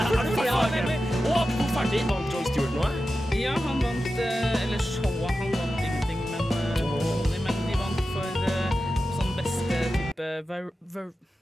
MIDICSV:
0, 0, Header, 1, 5, 480
1, 0, Start_track
1, 0, Key_signature, 2, "minor"
1, 0, Tempo, 490597
1, 130, Time_signature, 4, 2, 24, 8
1, 9898, End_track
2, 0, Start_track
2, 0, Title_t, "Clean electric guitar"
2, 0, Program_c, 0, 27
2, 0, Note_on_c, 0, 69, 90
2, 119, Note_off_c, 0, 69, 0
2, 130, Note_on_c, 0, 69, 83
2, 363, Note_off_c, 0, 69, 0
2, 367, Note_on_c, 0, 71, 75
2, 818, Note_off_c, 0, 71, 0
2, 846, Note_on_c, 0, 69, 72
2, 1297, Note_off_c, 0, 69, 0
2, 1324, Note_on_c, 0, 66, 75
2, 1553, Note_off_c, 0, 66, 0
2, 1564, Note_on_c, 0, 66, 84
2, 1804, Note_off_c, 0, 66, 0
2, 1807, Note_on_c, 0, 69, 72
2, 2041, Note_off_c, 0, 69, 0
2, 2045, Note_on_c, 0, 67, 86
2, 2384, Note_off_c, 0, 67, 0
2, 2403, Note_on_c, 0, 71, 70
2, 2525, Note_off_c, 0, 71, 0
2, 2529, Note_on_c, 0, 73, 59
2, 2763, Note_off_c, 0, 73, 0
2, 2767, Note_on_c, 0, 69, 73
2, 3219, Note_off_c, 0, 69, 0
2, 3246, Note_on_c, 0, 67, 72
2, 3486, Note_on_c, 0, 64, 79
2, 3487, Note_off_c, 0, 67, 0
2, 3727, Note_off_c, 0, 64, 0
2, 3727, Note_on_c, 0, 66, 67
2, 3954, Note_off_c, 0, 66, 0
2, 3965, Note_on_c, 0, 66, 91
2, 4306, Note_off_c, 0, 66, 0
2, 4335, Note_on_c, 0, 69, 70
2, 4450, Note_off_c, 0, 69, 0
2, 4450, Note_on_c, 0, 71, 63
2, 4688, Note_off_c, 0, 71, 0
2, 4692, Note_on_c, 0, 69, 77
2, 5143, Note_off_c, 0, 69, 0
2, 5178, Note_on_c, 0, 67, 70
2, 5414, Note_off_c, 0, 67, 0
2, 5417, Note_on_c, 0, 64, 73
2, 5655, Note_off_c, 0, 64, 0
2, 5657, Note_on_c, 0, 66, 78
2, 5895, Note_off_c, 0, 66, 0
2, 5899, Note_on_c, 0, 69, 100
2, 6234, Note_off_c, 0, 69, 0
2, 6257, Note_on_c, 0, 73, 69
2, 6369, Note_off_c, 0, 73, 0
2, 6373, Note_on_c, 0, 74, 65
2, 6608, Note_off_c, 0, 74, 0
2, 6612, Note_on_c, 0, 71, 80
2, 7086, Note_off_c, 0, 71, 0
2, 7086, Note_on_c, 0, 69, 70
2, 7321, Note_off_c, 0, 69, 0
2, 7325, Note_on_c, 0, 64, 73
2, 7570, Note_off_c, 0, 64, 0
2, 7570, Note_on_c, 0, 66, 69
2, 7798, Note_off_c, 0, 66, 0
2, 7810, Note_on_c, 0, 66, 81
2, 8150, Note_off_c, 0, 66, 0
2, 8172, Note_on_c, 0, 70, 65
2, 8290, Note_off_c, 0, 70, 0
2, 8294, Note_on_c, 0, 73, 64
2, 8518, Note_off_c, 0, 73, 0
2, 8522, Note_on_c, 0, 70, 79
2, 9008, Note_off_c, 0, 70, 0
2, 9008, Note_on_c, 0, 71, 68
2, 9247, Note_off_c, 0, 71, 0
2, 9251, Note_on_c, 0, 70, 73
2, 9491, Note_off_c, 0, 70, 0
2, 9493, Note_on_c, 0, 66, 68
2, 9724, Note_off_c, 0, 66, 0
2, 9728, Note_on_c, 0, 67, 87
2, 9898, Note_off_c, 0, 67, 0
2, 9898, End_track
3, 0, Start_track
3, 0, Title_t, "Steel-string acoustic guitar"
3, 0, Program_c, 1, 25
3, 0, Note_on_c, 1, 57, 58
3, 0, Note_on_c, 1, 62, 64
3, 0, Note_on_c, 1, 66, 73
3, 124, Note_on_c, 1, 47, 68
3, 126, Note_off_c, 1, 57, 0
3, 126, Note_off_c, 1, 66, 0
3, 131, Note_off_c, 1, 62, 0
3, 131, Note_on_c, 1, 54, 77
3, 138, Note_on_c, 1, 57, 81
3, 143, Note_on_c, 1, 62, 77
3, 146, Note_on_c, 1, 66, 84
3, 345, Note_off_c, 1, 66, 0
3, 357, Note_on_c, 1, 66, 63
3, 365, Note_off_c, 1, 62, 0
3, 366, Note_off_c, 1, 47, 0
3, 370, Note_off_c, 1, 54, 0
3, 373, Note_off_c, 1, 57, 0
3, 377, Note_on_c, 1, 62, 55
3, 393, Note_on_c, 1, 57, 49
3, 598, Note_off_c, 1, 57, 0
3, 599, Note_on_c, 1, 47, 88
3, 602, Note_off_c, 1, 66, 0
3, 604, Note_off_c, 1, 62, 0
3, 608, Note_on_c, 1, 54, 98
3, 610, Note_on_c, 1, 57, 95
3, 616, Note_on_c, 1, 62, 101
3, 623, Note_on_c, 1, 66, 96
3, 829, Note_off_c, 1, 66, 0
3, 841, Note_on_c, 1, 66, 55
3, 843, Note_off_c, 1, 47, 0
3, 844, Note_off_c, 1, 62, 0
3, 848, Note_off_c, 1, 54, 0
3, 848, Note_off_c, 1, 57, 0
3, 856, Note_on_c, 1, 62, 52
3, 871, Note_on_c, 1, 57, 47
3, 1081, Note_off_c, 1, 57, 0
3, 1082, Note_on_c, 1, 54, 70
3, 1084, Note_off_c, 1, 66, 0
3, 1091, Note_off_c, 1, 62, 0
3, 1093, Note_on_c, 1, 57, 62
3, 1102, Note_on_c, 1, 62, 70
3, 1114, Note_on_c, 1, 66, 73
3, 1305, Note_off_c, 1, 66, 0
3, 1316, Note_on_c, 1, 66, 54
3, 1324, Note_off_c, 1, 54, 0
3, 1324, Note_off_c, 1, 62, 0
3, 1330, Note_off_c, 1, 57, 0
3, 1336, Note_on_c, 1, 62, 56
3, 1349, Note_on_c, 1, 57, 46
3, 1551, Note_on_c, 1, 47, 77
3, 1553, Note_off_c, 1, 57, 0
3, 1558, Note_off_c, 1, 62, 0
3, 1560, Note_on_c, 1, 54, 82
3, 1562, Note_off_c, 1, 66, 0
3, 1564, Note_on_c, 1, 57, 89
3, 1570, Note_on_c, 1, 62, 81
3, 1575, Note_on_c, 1, 66, 90
3, 1782, Note_off_c, 1, 66, 0
3, 1794, Note_on_c, 1, 66, 53
3, 1799, Note_off_c, 1, 47, 0
3, 1801, Note_off_c, 1, 62, 0
3, 1803, Note_off_c, 1, 54, 0
3, 1806, Note_off_c, 1, 57, 0
3, 1813, Note_on_c, 1, 62, 47
3, 1830, Note_on_c, 1, 57, 53
3, 2040, Note_off_c, 1, 66, 0
3, 2050, Note_off_c, 1, 62, 0
3, 2058, Note_off_c, 1, 57, 0
3, 9716, Note_on_c, 1, 49, 69
3, 9721, Note_on_c, 1, 52, 81
3, 9729, Note_on_c, 1, 61, 76
3, 9732, Note_on_c, 1, 64, 94
3, 9738, Note_on_c, 1, 67, 81
3, 9898, Note_off_c, 1, 49, 0
3, 9898, Note_off_c, 1, 52, 0
3, 9898, Note_off_c, 1, 61, 0
3, 9898, Note_off_c, 1, 64, 0
3, 9898, Note_off_c, 1, 67, 0
3, 9898, End_track
4, 0, Start_track
4, 0, Title_t, "Picked electric bass"
4, 0, Program_c, 2, 34
4, 133, Note_on_c, 2, 35, 101
4, 328, Note_off_c, 2, 35, 0
4, 494, Note_on_c, 2, 35, 79
4, 590, Note_off_c, 2, 35, 0
4, 614, Note_on_c, 2, 35, 97
4, 808, Note_off_c, 2, 35, 0
4, 853, Note_on_c, 2, 35, 79
4, 1047, Note_off_c, 2, 35, 0
4, 1092, Note_on_c, 2, 35, 99
4, 1286, Note_off_c, 2, 35, 0
4, 1331, Note_on_c, 2, 35, 83
4, 1526, Note_off_c, 2, 35, 0
4, 1568, Note_on_c, 2, 35, 98
4, 1764, Note_off_c, 2, 35, 0
4, 1810, Note_on_c, 2, 35, 79
4, 2006, Note_off_c, 2, 35, 0
4, 2047, Note_on_c, 2, 37, 98
4, 2243, Note_off_c, 2, 37, 0
4, 2411, Note_on_c, 2, 37, 82
4, 2508, Note_off_c, 2, 37, 0
4, 2528, Note_on_c, 2, 37, 92
4, 2725, Note_off_c, 2, 37, 0
4, 2768, Note_on_c, 2, 37, 84
4, 2964, Note_off_c, 2, 37, 0
4, 3010, Note_on_c, 2, 37, 98
4, 3206, Note_off_c, 2, 37, 0
4, 3249, Note_on_c, 2, 35, 76
4, 3445, Note_off_c, 2, 35, 0
4, 3492, Note_on_c, 2, 37, 95
4, 3687, Note_off_c, 2, 37, 0
4, 3729, Note_on_c, 2, 35, 90
4, 4123, Note_off_c, 2, 35, 0
4, 4331, Note_on_c, 2, 35, 88
4, 4429, Note_off_c, 2, 35, 0
4, 4454, Note_on_c, 2, 35, 84
4, 4649, Note_off_c, 2, 35, 0
4, 4691, Note_on_c, 2, 35, 85
4, 4888, Note_off_c, 2, 35, 0
4, 4933, Note_on_c, 2, 35, 100
4, 5129, Note_off_c, 2, 35, 0
4, 5175, Note_on_c, 2, 35, 79
4, 5371, Note_off_c, 2, 35, 0
4, 5414, Note_on_c, 2, 35, 99
4, 5610, Note_off_c, 2, 35, 0
4, 5654, Note_on_c, 2, 31, 91
4, 5850, Note_off_c, 2, 31, 0
4, 5893, Note_on_c, 2, 33, 110
4, 6090, Note_off_c, 2, 33, 0
4, 6256, Note_on_c, 2, 33, 92
4, 6353, Note_off_c, 2, 33, 0
4, 6374, Note_on_c, 2, 33, 99
4, 6570, Note_off_c, 2, 33, 0
4, 6612, Note_on_c, 2, 33, 91
4, 6809, Note_off_c, 2, 33, 0
4, 6856, Note_on_c, 2, 33, 93
4, 7051, Note_off_c, 2, 33, 0
4, 7093, Note_on_c, 2, 31, 81
4, 7290, Note_off_c, 2, 31, 0
4, 7331, Note_on_c, 2, 33, 101
4, 7528, Note_off_c, 2, 33, 0
4, 7573, Note_on_c, 2, 28, 91
4, 7770, Note_off_c, 2, 28, 0
4, 7813, Note_on_c, 2, 30, 98
4, 8010, Note_off_c, 2, 30, 0
4, 8169, Note_on_c, 2, 30, 83
4, 8269, Note_off_c, 2, 30, 0
4, 8291, Note_on_c, 2, 30, 94
4, 8488, Note_off_c, 2, 30, 0
4, 8531, Note_on_c, 2, 30, 79
4, 8729, Note_off_c, 2, 30, 0
4, 8770, Note_on_c, 2, 30, 83
4, 8968, Note_off_c, 2, 30, 0
4, 9009, Note_on_c, 2, 28, 72
4, 9207, Note_off_c, 2, 28, 0
4, 9253, Note_on_c, 2, 30, 91
4, 9449, Note_off_c, 2, 30, 0
4, 9492, Note_on_c, 2, 35, 87
4, 9689, Note_off_c, 2, 35, 0
4, 9731, Note_on_c, 2, 37, 98
4, 9898, Note_off_c, 2, 37, 0
4, 9898, End_track
5, 0, Start_track
5, 0, Title_t, "Drums"
5, 10, Note_on_c, 9, 38, 100
5, 108, Note_off_c, 9, 38, 0
5, 132, Note_on_c, 9, 36, 95
5, 136, Note_on_c, 9, 42, 94
5, 230, Note_off_c, 9, 36, 0
5, 233, Note_off_c, 9, 42, 0
5, 370, Note_on_c, 9, 42, 74
5, 467, Note_off_c, 9, 42, 0
5, 607, Note_on_c, 9, 38, 103
5, 616, Note_on_c, 9, 42, 80
5, 705, Note_off_c, 9, 38, 0
5, 714, Note_off_c, 9, 42, 0
5, 846, Note_on_c, 9, 42, 69
5, 944, Note_off_c, 9, 42, 0
5, 1087, Note_on_c, 9, 38, 60
5, 1185, Note_off_c, 9, 38, 0
5, 1210, Note_on_c, 9, 38, 52
5, 1308, Note_off_c, 9, 38, 0
5, 1328, Note_on_c, 9, 38, 70
5, 1426, Note_off_c, 9, 38, 0
5, 1448, Note_on_c, 9, 38, 62
5, 1546, Note_off_c, 9, 38, 0
5, 1564, Note_on_c, 9, 38, 82
5, 1662, Note_off_c, 9, 38, 0
5, 1688, Note_on_c, 9, 38, 67
5, 1786, Note_off_c, 9, 38, 0
5, 1804, Note_on_c, 9, 38, 90
5, 1902, Note_off_c, 9, 38, 0
5, 1922, Note_on_c, 9, 38, 85
5, 2020, Note_off_c, 9, 38, 0
5, 2045, Note_on_c, 9, 49, 74
5, 2046, Note_on_c, 9, 36, 96
5, 2142, Note_off_c, 9, 49, 0
5, 2144, Note_off_c, 9, 36, 0
5, 2289, Note_on_c, 9, 42, 72
5, 2387, Note_off_c, 9, 42, 0
5, 2523, Note_on_c, 9, 38, 111
5, 2532, Note_on_c, 9, 42, 88
5, 2621, Note_off_c, 9, 38, 0
5, 2630, Note_off_c, 9, 42, 0
5, 2766, Note_on_c, 9, 42, 65
5, 2767, Note_on_c, 9, 36, 83
5, 2864, Note_off_c, 9, 36, 0
5, 2864, Note_off_c, 9, 42, 0
5, 3005, Note_on_c, 9, 42, 88
5, 3103, Note_off_c, 9, 42, 0
5, 3249, Note_on_c, 9, 36, 86
5, 3253, Note_on_c, 9, 42, 74
5, 3346, Note_off_c, 9, 36, 0
5, 3351, Note_off_c, 9, 42, 0
5, 3485, Note_on_c, 9, 38, 100
5, 3488, Note_on_c, 9, 42, 81
5, 3583, Note_off_c, 9, 38, 0
5, 3586, Note_off_c, 9, 42, 0
5, 3728, Note_on_c, 9, 36, 94
5, 3728, Note_on_c, 9, 46, 62
5, 3825, Note_off_c, 9, 36, 0
5, 3826, Note_off_c, 9, 46, 0
5, 3965, Note_on_c, 9, 42, 79
5, 4063, Note_off_c, 9, 42, 0
5, 4209, Note_on_c, 9, 42, 68
5, 4307, Note_off_c, 9, 42, 0
5, 4442, Note_on_c, 9, 38, 96
5, 4451, Note_on_c, 9, 42, 89
5, 4540, Note_off_c, 9, 38, 0
5, 4549, Note_off_c, 9, 42, 0
5, 4689, Note_on_c, 9, 42, 67
5, 4690, Note_on_c, 9, 36, 78
5, 4787, Note_off_c, 9, 42, 0
5, 4788, Note_off_c, 9, 36, 0
5, 4930, Note_on_c, 9, 36, 102
5, 4930, Note_on_c, 9, 42, 91
5, 5028, Note_off_c, 9, 36, 0
5, 5028, Note_off_c, 9, 42, 0
5, 5173, Note_on_c, 9, 36, 81
5, 5173, Note_on_c, 9, 42, 68
5, 5270, Note_off_c, 9, 36, 0
5, 5271, Note_off_c, 9, 42, 0
5, 5412, Note_on_c, 9, 38, 96
5, 5415, Note_on_c, 9, 42, 75
5, 5509, Note_off_c, 9, 38, 0
5, 5513, Note_off_c, 9, 42, 0
5, 5657, Note_on_c, 9, 46, 64
5, 5755, Note_off_c, 9, 46, 0
5, 5892, Note_on_c, 9, 36, 97
5, 5892, Note_on_c, 9, 42, 83
5, 5989, Note_off_c, 9, 42, 0
5, 5990, Note_off_c, 9, 36, 0
5, 6131, Note_on_c, 9, 42, 70
5, 6229, Note_off_c, 9, 42, 0
5, 6364, Note_on_c, 9, 38, 112
5, 6373, Note_on_c, 9, 42, 83
5, 6462, Note_off_c, 9, 38, 0
5, 6471, Note_off_c, 9, 42, 0
5, 6612, Note_on_c, 9, 36, 75
5, 6612, Note_on_c, 9, 42, 63
5, 6710, Note_off_c, 9, 36, 0
5, 6710, Note_off_c, 9, 42, 0
5, 6849, Note_on_c, 9, 42, 100
5, 6947, Note_off_c, 9, 42, 0
5, 7092, Note_on_c, 9, 36, 89
5, 7093, Note_on_c, 9, 42, 77
5, 7189, Note_off_c, 9, 36, 0
5, 7191, Note_off_c, 9, 42, 0
5, 7330, Note_on_c, 9, 38, 99
5, 7334, Note_on_c, 9, 42, 81
5, 7428, Note_off_c, 9, 38, 0
5, 7432, Note_off_c, 9, 42, 0
5, 7571, Note_on_c, 9, 36, 76
5, 7575, Note_on_c, 9, 46, 64
5, 7669, Note_off_c, 9, 36, 0
5, 7673, Note_off_c, 9, 46, 0
5, 7811, Note_on_c, 9, 36, 100
5, 7813, Note_on_c, 9, 42, 77
5, 7909, Note_off_c, 9, 36, 0
5, 7911, Note_off_c, 9, 42, 0
5, 8052, Note_on_c, 9, 42, 65
5, 8150, Note_off_c, 9, 42, 0
5, 8290, Note_on_c, 9, 38, 110
5, 8299, Note_on_c, 9, 42, 86
5, 8387, Note_off_c, 9, 38, 0
5, 8397, Note_off_c, 9, 42, 0
5, 8530, Note_on_c, 9, 36, 75
5, 8530, Note_on_c, 9, 42, 67
5, 8628, Note_off_c, 9, 36, 0
5, 8628, Note_off_c, 9, 42, 0
5, 8768, Note_on_c, 9, 36, 99
5, 8768, Note_on_c, 9, 42, 98
5, 8865, Note_off_c, 9, 36, 0
5, 8866, Note_off_c, 9, 42, 0
5, 9008, Note_on_c, 9, 36, 79
5, 9011, Note_on_c, 9, 42, 74
5, 9106, Note_off_c, 9, 36, 0
5, 9109, Note_off_c, 9, 42, 0
5, 9245, Note_on_c, 9, 38, 58
5, 9343, Note_off_c, 9, 38, 0
5, 9367, Note_on_c, 9, 38, 52
5, 9465, Note_off_c, 9, 38, 0
5, 9486, Note_on_c, 9, 38, 84
5, 9583, Note_off_c, 9, 38, 0
5, 9603, Note_on_c, 9, 38, 89
5, 9701, Note_off_c, 9, 38, 0
5, 9726, Note_on_c, 9, 55, 73
5, 9728, Note_on_c, 9, 36, 97
5, 9824, Note_off_c, 9, 55, 0
5, 9826, Note_off_c, 9, 36, 0
5, 9898, End_track
0, 0, End_of_file